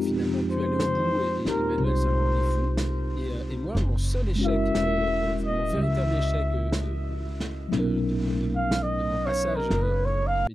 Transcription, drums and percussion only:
0.80 brush sweep soft
0.80 snare soft
0.80 hi-hat pedal medium
1.46 snare soft
1.79 brush sweep soft
2.77 brush sweep soft
2.77 snare soft
2.77 hi-hat pedal medium
3.77 brush sweep soft
3.77 snare soft
4.75 brush sweep soft
4.75 snare soft
4.75 hi-hat pedal medium
5.74 brush sweep soft
6.72 brush sweep soft
6.72 snare soft
6.72 hi-hat pedal soft
7.40 snare soft
7.73 brush sweep soft
7.73 snare soft
8.71 brush sweep soft
8.71 snare soft
8.71 hi-hat pedal medium
9.71 brush sweep soft
9.71 snare soft

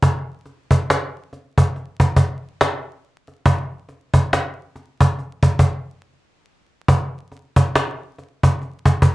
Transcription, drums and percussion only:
0.03 cajon bass loud
0.46 cajon slap soft
0.71 cajon bass medium
0.90 cajon slap loud
1.33 cajon slap soft
1.58 cajon bass medium
1.76 cajon slap soft
2.00 cajon bass medium
2.00 cajon slap soft
2.16 cajon bass medium
2.61 cajon slap loud
3.28 cajon slap soft
3.46 cajon bass loud
3.89 cajon slap soft
4.14 cajon bass medium
4.33 cajon slap loud
4.76 cajon slap soft
5.00 cajon bass medium
5.19 cajon slap soft
5.43 cajon bass medium
5.43 cajon slap soft
5.59 cajon bass medium
6.88 cajon bass loud
7.32 cajon slap soft
7.56 cajon bass medium
7.75 cajon slap loud
8.18 cajon slap soft
8.43 cajon bass medium
8.62 cajon slap soft
8.85 cajon bass medium
8.85 cajon slap soft
9.02 cajon bass medium

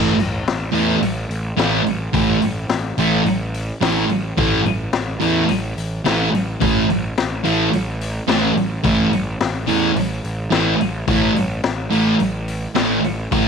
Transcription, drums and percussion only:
0.20 open hi-hat medium
0.48 snare loud
0.48 open hi-hat medium
0.75 open hi-hat medium
1.02 open hi-hat medium
1.31 open hi-hat medium
1.59 snare loud
1.59 open hi-hat medium
1.86 open hi-hat medium
2.14 kick loud
2.14 open hi-hat medium
2.42 open hi-hat medium
2.69 snare loud
2.69 open hi-hat medium
2.98 open hi-hat medium
3.26 open hi-hat medium
3.54 open hi-hat medium
3.82 snare loud
3.82 open hi-hat medium
4.10 open hi-hat medium
4.38 kick loud
4.38 open hi-hat medium
4.66 open hi-hat medium
4.93 snare loud
4.93 open hi-hat medium
5.21 open hi-hat medium
5.49 open hi-hat medium
5.78 open hi-hat medium
6.06 snare loud
6.06 open hi-hat medium
6.34 open hi-hat medium
6.61 kick loud
6.61 open hi-hat medium
6.90 open hi-hat medium
7.18 snare loud
7.18 open hi-hat medium
7.45 open hi-hat medium
7.73 open hi-hat medium
8.01 open hi-hat medium
8.29 snare loud
8.29 open hi-hat medium
8.57 open hi-hat medium
8.85 kick loud
8.85 open hi-hat medium
9.13 open hi-hat medium
9.40 snare loud
9.40 open hi-hat medium
9.68 open hi-hat medium
9.96 open hi-hat medium
10.24 open hi-hat medium
10.52 snare loud
10.52 open hi-hat medium
10.81 open hi-hat medium
11.08 kick loud
11.08 open hi-hat medium
11.36 open hi-hat medium
11.64 snare loud
11.64 open hi-hat medium
11.92 open hi-hat medium
12.20 open hi-hat medium
12.48 open hi-hat medium
12.76 snare loud
12.76 open hi-hat medium
13.04 open hi-hat medium
13.32 kick loud
13.32 open hi-hat medium

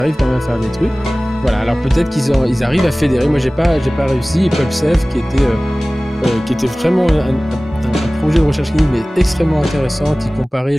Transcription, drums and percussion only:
0.19 kick medium
0.19 closed hi-hat medium
0.62 closed hi-hat medium
1.04 cross-stick medium
1.04 closed hi-hat medium
1.47 kick medium
1.47 closed hi-hat medium
1.90 kick medium
1.90 closed hi-hat medium
2.34 kick medium
2.34 closed hi-hat medium
2.77 cross-stick loud
2.77 closed hi-hat medium
3.20 closed hi-hat medium
3.65 kick loud
3.65 crash medium
4.08 closed hi-hat medium
4.51 snare loud
4.51 closed hi-hat medium
4.94 kick medium
4.94 closed hi-hat medium
5.38 kick medium
5.38 closed hi-hat medium
5.81 closed hi-hat medium
6.24 snare loud
6.24 closed hi-hat medium
6.66 closed hi-hat medium
7.09 kick loud
7.09 closed hi-hat medium
7.51 closed hi-hat medium
7.93 snare loud
7.93 closed hi-hat medium
8.36 kick medium
8.36 closed hi-hat medium
8.78 kick medium
8.78 closed hi-hat loud
9.21 kick medium
9.21 closed hi-hat medium
9.63 snare loud
9.63 closed hi-hat medium
10.05 closed hi-hat medium

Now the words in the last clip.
arrivent quand même à faire des trucs. Voilà. Alors peut-être qu'ils ont, ils arrivent à fédérer. Moi, j'ai pas, j'ai pas réussi. Et Pulpsev, qui était euh, euh, qui était vraiment un, un, un, projet de recherche clinique mais extrêmement intéressant, qui comparait